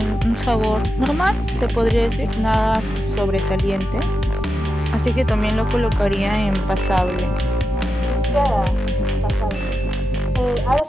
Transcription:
0.00 0.62 G1 loud
0.00 10.80 G3 medium
0.00 10.80 D4 medium
0.00 5.27 G4 medium
0.00 closed hi-hat medium
0.21 kick loud
0.21 closed hi-hat medium
0.43 closed hi-hat medium
0.64 1.52 A#1 medium
0.64 closed hi-hat medium
0.85 kick medium
0.85 closed hi-hat medium
1.06 snare loud
1.06 closed hi-hat medium
1.27 closed hi-hat medium
1.48 1.77 A1 medium
1.48 closed hi-hat medium
1.69 closed hi-hat medium
1.77 1.89 G#1 medium
1.90 2.74 G1 medium
1.90 kick loud
1.90 closed hi-hat medium
2.12 closed hi-hat medium
2.33 closed hi-hat medium
2.54 kick loud
2.54 closed hi-hat medium
2.75 4.00 G1 loud
2.75 snare loud
2.75 closed hi-hat medium
2.96 closed hi-hat medium
3.17 closed hi-hat medium
3.38 closed hi-hat medium
3.59 kick loud
3.59 closed hi-hat medium
3.81 closed hi-hat medium
4.02 4.43 G1 loud
4.02 closed hi-hat medium
4.23 kick medium
4.23 closed hi-hat medium
4.44 5.27 D2 loud
4.44 snare loud
4.44 closed hi-hat medium
4.65 closed hi-hat medium
4.86 closed hi-hat medium
5.07 closed hi-hat medium
5.28 6.12 G1 loud
5.28 10.80 C5 medium
5.28 kick loud
5.28 closed hi-hat medium
5.50 closed hi-hat medium
5.71 closed hi-hat medium
5.92 kick loud
5.92 closed hi-hat soft
6.13 7.39 G1 loud
6.13 snare loud
6.13 closed hi-hat medium
6.34 closed hi-hat soft
6.55 closed hi-hat medium
6.77 closed hi-hat medium
6.97 kick loud
6.97 closed hi-hat medium
7.19 closed hi-hat soft
7.40 8.28 A#1 loud
7.40 closed hi-hat medium
7.61 kick medium
7.61 closed hi-hat soft
7.82 snare loud
7.82 closed hi-hat medium
8.03 closed hi-hat soft
8.24 8.53 A1 loud
8.24 closed hi-hat medium
8.45 closed hi-hat soft
8.53 8.65 G#1 loud
8.66 9.50 G1 loud
8.66 kick loud
8.66 closed hi-hat medium
8.88 closed hi-hat medium
9.09 closed hi-hat medium
9.30 kick loud
9.30 closed hi-hat medium
9.51 10.76 G1 loud
9.51 snare loud
9.51 closed hi-hat medium
9.72 closed hi-hat medium
9.93 closed hi-hat medium
10.14 closed hi-hat soft
10.36 kick loud
10.36 closed hi-hat medium
10.57 closed hi-hat medium

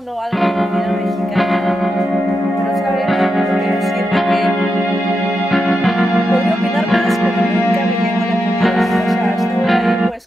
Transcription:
0.33 1.33 F#3 medium
0.33 1.34 G#3 medium
0.33 5.82 C#4 medium
0.33 1.35 C#4 medium
0.33 10.11 G#4 medium
0.33 5.82 D#5 medium
0.33 8.58 F5 medium
0.37 1.36 F4 medium
1.35 3.05 F#3 medium
1.35 3.06 G#3 medium
1.35 3.07 C#4 medium
1.40 3.08 F4 medium
3.08 4.09 F#3 medium
3.08 4.10 G#3 medium
3.08 4.11 C#4 medium
3.13 4.11 F#4 medium
4.11 5.47 F#3 medium
4.11 5.48 G#3 medium
4.11 5.48 C#4 medium
4.17 5.49 F4 medium
5.51 5.82 F#3 medium
5.51 5.82 G#3 medium
5.51 5.83 C#4 medium
5.51 5.83 F4 medium
5.84 6.85 F#3 medium
5.84 6.85 G#3 medium
5.84 10.11 A#3 medium
5.84 6.86 A#3 medium
5.89 6.87 F4 medium
6.88 8.58 F#3 medium
6.88 8.58 G#3 medium
6.88 8.59 A#3 medium
6.93 8.60 F4 medium
8.60 9.61 F#3 medium
8.60 9.62 G#3 medium
8.60 9.62 A#3 medium
8.65 9.63 F#4 medium
9.64 10.11 F#3 medium
9.64 10.11 G#3 medium
9.64 10.11 A#3 medium
9.69 10.11 F4 medium

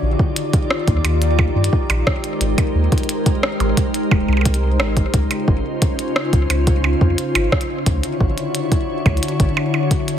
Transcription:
0.00 0.15 A#1 medium
0.00 2.04 D#3 medium
0.00 7.82 D#4 medium
0.00 2.05 F4 medium
0.00 5.10 G4 medium
0.00 2.04 D5 loud
0.19 kick loud
0.36 closed hi-hat medium
0.53 kick loud
0.53 closed hi-hat medium
0.70 cross-stick loud
0.88 1.01 D#2 loud
0.88 kick loud
0.88 closed hi-hat soft
1.05 1.49 D#2 medium
1.05 closed hi-hat medium
1.05 percussion blips soft
1.22 closed hi-hat medium
1.39 kick loud
1.39 percussion blips soft
1.56 1.69 G2 loud
1.64 closed hi-hat medium
1.73 kick loud
1.90 2.03 A#1 medium
1.90 closed hi-hat medium
1.90 percussion blips medium
2.07 5.11 G#3 medium
2.07 5.11 A#4 medium
2.07 5.11 C5 medium
2.07 kick loud
2.07 cross-stick loud
2.24 closed hi-hat soft
2.41 2.54 G#1 loud
2.41 closed hi-hat medium
2.58 kick loud
2.58 closed hi-hat medium
2.58 percussion blips soft
2.75 2.88 D#2 medium
2.92 kick loud
2.92 closed hi-hat soft
2.98 closed hi-hat soft
3.03 closed hi-hat soft
3.09 closed hi-hat medium
3.26 kick loud
3.26 closed hi-hat soft
3.43 cross-stick loud
3.60 3.73 G#1 loud
3.60 closed hi-hat soft
3.60 percussion blips soft
3.77 kick loud
3.77 closed hi-hat medium
3.94 closed hi-hat soft
4.11 4.24 D#1 medium
4.11 kick loud
4.11 percussion blips soft
4.28 4.81 C2 loud
4.28 percussion blips soft
4.33 percussion blips soft
4.37 percussion blips soft
4.41 percussion blips soft
4.45 kick loud
4.45 closed hi-hat medium
4.54 closed hi-hat medium
4.80 5.06 G#1 medium
4.80 cross-stick loud
4.80 percussion blips soft
4.97 kick loud
4.97 closed hi-hat soft
5.14 5.27 C#2 medium
5.14 7.84 C#3 medium
5.14 7.84 C#4 medium
5.14 7.84 F4 medium
5.14 7.84 C5 medium
5.14 kick loud
5.14 closed hi-hat medium
5.31 closed hi-hat soft
5.31 percussion blips soft
5.48 5.61 G#1 medium
5.48 kick loud
5.82 kick loud
5.82 closed hi-hat medium
5.99 closed hi-hat soft
6.16 cross-stick loud
6.33 6.46 C#2 loud
6.33 kick loud
6.33 closed hi-hat soft
6.50 6.95 C#2 medium
6.50 closed hi-hat medium
6.50 percussion blips soft
6.67 kick loud
6.67 closed hi-hat soft
6.84 percussion blips medium
7.01 7.14 F2 loud
7.01 kick loud
7.18 closed hi-hat medium
7.35 7.48 G#1 medium
7.35 closed hi-hat soft
7.35 percussion blips medium
7.52 kick loud
7.52 cross-stick loud
7.61 closed hi-hat soft
7.86 7.99 D2 medium
7.86 10.18 D3 medium
7.86 10.18 D4 medium
7.86 10.18 E4 medium
7.86 10.18 F#4 medium
7.86 10.18 C#5 medium
7.86 kick loud
7.86 closed hi-hat medium
8.03 closed hi-hat soft
8.20 8.33 A1 medium
8.20 kick loud
8.38 closed hi-hat soft
8.55 closed hi-hat medium
8.72 kick loud
8.72 closed hi-hat soft
9.06 9.19 D2 loud
9.06 kick loud
9.06 closed hi-hat soft
9.06 percussion blips soft
9.17 closed hi-hat soft
9.23 closed hi-hat medium
9.28 closed hi-hat soft
9.40 9.53 A1 medium
9.40 kick loud
9.40 closed hi-hat soft
9.57 percussion blips soft
9.74 percussion blips soft
9.91 kick loud
9.91 closed hi-hat medium
10.08 closed hi-hat soft

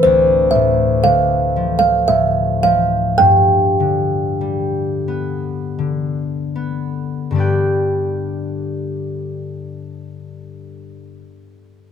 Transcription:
0.00 1.09 C4 soft
0.00 1.62 E4 soft
0.00 0.54 C5 medium
0.04 3.23 D2 medium
0.51 1.03 E5 medium
0.55 1.08 A2 soft
1.04 2.11 D3 soft
1.04 1.78 F5 medium
1.56 2.62 F3 soft
1.79 2.07 F5 medium
2.08 3.23 A2 soft
2.08 2.63 E5 medium
2.63 3.23 F3 soft
2.63 3.21 F5 medium
3.18 7.08 G2 soft
3.18 5.73 G5 medium
3.80 5.77 D3 soft
4.41 5.83 G3 soft
5.08 6.55 B3 soft
5.79 7.31 D3 soft
6.56 9.66 B3 soft
7.31 11.21 G2 soft
7.31 11.22 D3 soft
7.31 10.91 G3 soft
7.36 10.91 D4 soft
7.36 10.93 B4 soft
7.40 10.95 G5 soft

